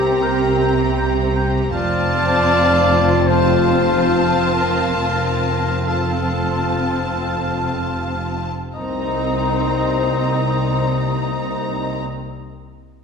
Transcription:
0.00 1.69 C2 medium
0.00 1.69 C3 medium
0.00 1.70 A#3 medium
0.00 1.70 C4 medium
0.00 0.24 G4 medium
0.00 1.69 G4 medium
0.00 1.70 G4 medium
0.00 1.70 A#5 soft
0.22 0.60 A#4 medium
0.22 0.39 G5 medium
0.22 0.31 A#5 medium
0.61 0.77 G5 medium
0.61 0.70 A#5 medium
0.97 1.14 G5 medium
0.97 1.06 A#5 medium
1.36 1.52 G5 medium
1.36 1.44 A#5 medium
1.71 4.93 F1 medium
1.71 4.93 F2 medium
1.71 4.79 C4 medium
1.71 3.25 C4 medium
1.71 4.79 F4 medium
1.71 3.25 F4 medium
1.71 3.29 D5 loud
1.71 3.25 F5 medium
1.71 3.25 A5 medium
1.71 3.26 A5 medium
3.27 5.84 C4 medium
3.27 5.83 F4 medium
3.27 4.55 C5 medium
3.27 5.84 F5 medium
3.27 5.84 A5 medium
4.54 4.96 A#4 medium
4.96 8.46 F1 medium
4.96 8.46 F2 soft
4.96 8.30 C4 medium
4.96 8.30 F4 soft
4.96 5.88 A#4 medium
5.87 8.47 C4 soft
5.87 8.46 F4 soft
5.87 8.26 A4 medium
5.87 8.31 F5 soft
5.87 8.31 A5 soft
5.87 8.47 A5 soft
8.74 11.99 C2 soft
8.74 11.99 C2 medium
8.74 12.01 A#3 soft
8.74 12.00 C4 soft
8.74 11.99 D#4 soft
8.74 12.00 D#4 soft
8.74 11.99 C5 medium
8.74 11.98 D#5 soft
8.74 11.99 A#5 soft

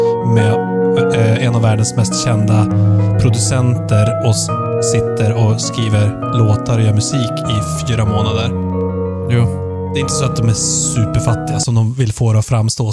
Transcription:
0.00 0.98 A#2 medium
0.00 0.20 F#3 medium
0.00 0.66 F#4 medium
0.00 0.98 C#5 medium
0.00 0.37 F#5 medium
0.05 0.51 A#4 medium
0.21 1.96 F#3 medium
0.38 0.80 C#4 medium
0.38 2.72 F#5 loud
0.52 0.98 A#4 medium
0.67 1.08 F#4 medium
0.81 0.98 C#4 soft
0.96 2.71 B2 medium
0.96 2.93 F5 loud
1.10 1.34 F#4 medium
1.24 1.50 G#4 medium
1.36 1.61 F#4 medium
1.51 1.81 G#4 medium
1.69 2.38 F#4 medium
1.82 2.25 G#4 medium
1.97 2.72 F#3 medium
2.11 2.53 D#4 medium
2.11 2.71 D#5 medium
2.26 2.97 G#4 soft
2.39 2.71 F#4 medium
2.54 2.71 D#4 medium
2.70 4.51 G#2 medium
2.84 3.44 E4 medium
2.98 3.29 G#4 medium
2.98 4.51 B4 medium
3.14 3.39 F#4 medium
3.31 3.59 G#4 medium
3.45 3.89 E4 medium
3.60 4.05 G#4 medium
3.75 4.33 E3 medium
3.90 4.19 E4 medium
3.90 6.23 E5 loud
4.06 4.51 G#4 medium
4.20 4.62 E4 medium
4.34 4.51 E3 medium
4.48 6.23 A#2 medium
4.48 6.21 D#5 loud
4.63 4.91 E4 medium
4.78 5.06 F#4 medium
4.92 5.16 E4 soft
5.07 5.33 F#4 medium
5.20 5.91 E4 medium
5.35 5.76 F#4 medium
5.49 6.23 E3 soft
5.62 6.05 C#4 medium
5.62 6.23 C#5 medium
5.78 6.50 F#4 soft
5.92 6.23 E4 medium
6.07 6.23 C#4 soft
6.22 7.44 B2 medium
6.22 7.43 D#5 medium
6.35 6.96 D#4 soft
6.51 6.81 F#4 soft
6.66 6.90 E4 soft
6.82 7.11 F#4 soft
6.97 7.45 D#4 soft
7.12 7.45 F#4 soft
7.12 7.64 E5 medium
7.28 7.45 D#3 soft
7.44 8.09 E2 medium
7.44 8.05 D#5 medium
7.61 8.10 E4 soft
7.75 8.09 G#4 soft
7.91 8.17 F#4 soft
8.05 9.36 F#2 medium
8.05 9.40 D#5 medium
8.23 8.88 C#4 soft
8.39 8.71 B4 soft
8.55 8.83 A#4 soft
8.72 9.04 B4 soft
8.72 10.05 C#5 medium
8.89 9.51 C#4 soft
9.05 9.40 B4 soft
9.22 9.40 C#3 soft
9.37 10.04 F#2 soft
9.52 10.03 C#4 soft
9.70 10.04 A#4 soft
9.86 10.12 G#4 soft
10.01 11.63 B1 medium
10.01 11.63 D#5 medium
10.23 11.46 D#3 soft
10.43 11.27 B3 soft
10.63 11.05 B4 soft
10.84 11.63 D#4 soft
10.96 11.47 E5 medium
11.07 11.63 B4 soft
11.28 11.63 B3 soft
11.28 11.63 F#5 medium
11.47 11.63 D#3 soft

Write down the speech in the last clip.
med eh, en av världens mest kända producenter och sitter och skriver låtar och gör musik i fyra månader. Jo. Det är inte så att de är superfattiga som de vill få det att framstå